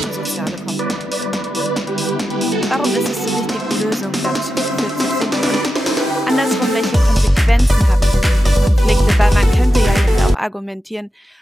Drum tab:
CC |----------------|----------------|----------------|----------------|
HH |xxoxxxoxxxoxxxox|xxoxxxoxxxoxxxox|xxoxxxoxxxoxxxox|xxoxxxox--------|
CP |----------------|----------------|----------------|----------------|
SD |o---o---o---o---|o---o---o---o---|o-o-o-o-o-o-o-o-|oooooooo----oo-o|
BD |o---o---o---o---|o---o---o---o---|o---o---o---o---|o---o-----------|

CC |x---------------|----------------|
HH |xxoxxxoxxxoxxxox|xxoxxxoxxxoxxxox|
CP |----x-------x---|----x------xx---|
SD |----------------|----------------|
BD |o---o---o---o---|o---o-o-o---o---|